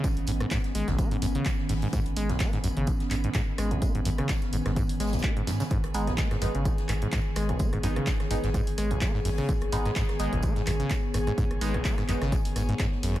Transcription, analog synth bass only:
X:1
M:4/4
L:1/16
Q:"Swing 16ths" 1/4=127
K:G#m
V:1 name="Analog synth bass" clef=bass
z G,,, G,,, z3 G,,, G,,, z2 G,,, z3 G,,, z | z G,,, G,,, z3 G,,, G,,, z2 G,,, z3 G,,, z | z G,,, G,,, z3 G,,, G,,, z2 G,,, z3 G,, z | z G,,, G,,, z3 G,,, G,,, z2 G,,, z3 G,,, z |
z G,,, G,,, z3 G,,, G,,, z2 G,,, z3 G,,, z | z G,,, G,,, z3 G,,, G,,, z2 G,,, z3 G,,, z | z G,,, G,,, z3 G,,, G,,, z2 G,,, z3 G,,, z |]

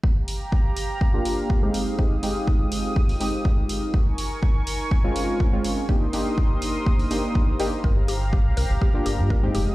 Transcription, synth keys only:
X:1
M:4/4
L:1/16
Q:"Swing 16ths" 1/4=123
K:Gphr
V:1 name="Synth keys"
z8 z [B,DFG]4 [A,CEG]3 | [A,CEG] z [A,CEG]8 [A,CEG]6 | z8 z [A,C_DF]4 [A,CDF]3 | [B,DEG] z [B,DEG]8 [B,DEG]4 [B,DEG] z |
z8 z [B,DFG]4 [A,CEG]3 |]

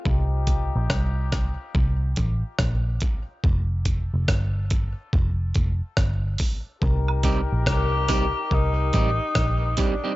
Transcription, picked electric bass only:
X:1
M:4/4
L:1/16
Q:"Swing 16ths" 1/4=71
K:Cdor
V:1 name="Picked electric bass" clef=bass
C,,3 B,,, C,,3 z C,,2 A,,, z B,,,2 z2 | F,,,3 F,,, G,,,3 z F,,,2 F,,, z G,,,2 z2 | C,,3 B,,, C,,3 z C,,2 A,,, z B,,,2 z2 |]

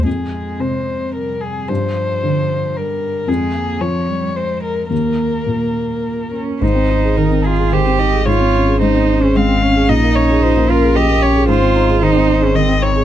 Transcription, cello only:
X:1
M:3/4
L:1/16
Q:1/4=111
K:Ab
V:1 name="Cello"
A,8 G,4 | F,2 F,6 G,4 | A,2 B,2 F,2 G,2 A,4 | B,8- B,2 D2 |
E6 F2 G4 | F4 E3 D C2 D2 | E6 F2 G4 | F4 E3 D C2 z2 |]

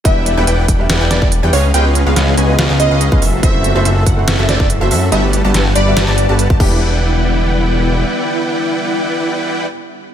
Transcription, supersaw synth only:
X:1
M:4/4
L:1/16
Q:"Swing 16ths" 1/4=142
K:Em
V:1 name="Supersaw synth"
[EBdfg]3 [EBdfg] [EBdfg]2 [EBdfg]2 [EBdfg] [EBdfg]2 [EBdfg]2 [EBdfg] [^C^GB^d^e]2 | [^C^GB^d^e]3 [CGBde] [CGBde]2 [CGBd^g]2 [CGBde] [CGBde]2 [CGBde]2 [CGBde] [FA=e]2 | [FAe]3 [FAe] [FAe]2 [FAf]2 [FAe] [FAe]2 [FAe]2 [FAe] [FAe]2 | [G,GBfa]3 [G,GBfa] [G,GBfa]2 [G,GBfb]2 [G,GBfa] [G,GBfa]2 [G,GBfa]2 [G,GBfa] [EBdfg]2- |
[EBdfg]16- | [EBdfg]16 |]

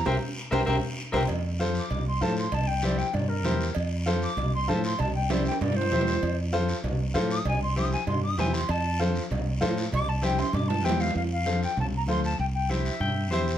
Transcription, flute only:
X:1
M:4/4
L:1/8
Q:1/4=195
K:F
V:1 name="Flute"
g z2 g g z2 g | z3 d'2 c' a c' | a g d g d B3 | z3 d'2 c' a c' |
a g d g d c3- | c z6 _e' | _a c' _e' a c' e' a c' | a2 z6 |
d' a g c' d' a g f | f f2 g a b c' a | g g e4- e z |]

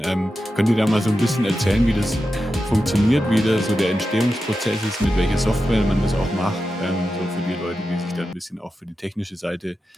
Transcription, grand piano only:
X:1
M:4/4
L:1/16
Q:"Swing 16ths" 1/4=144
K:Fm
V:1 name="Grand piano"
A2 z A z A2 z F2 z G2 z A2 | c2 z c z c2 z A2 z B2 z c2 | z c2 z d z c2 z3 c2 z B z | A16- |
A16 |]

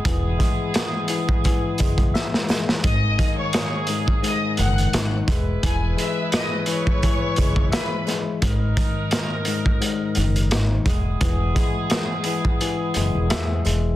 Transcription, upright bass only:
X:1
M:4/4
L:1/16
Q:"Swing 16ths" 1/4=86
K:Elyd
V:1 name="Upright bass" clef=bass
E,,,2 z8 F,,,2 z4 | G,,,2 z8 F,,,2 G,,,2 E,,,2 | E,,,2 z8 F,,,2 z4 | G,,,2 z8 F,,,2 G,,,2 E,,,2 |
E,,,2 z8 F,,, E,,, z2 E,,,2 |]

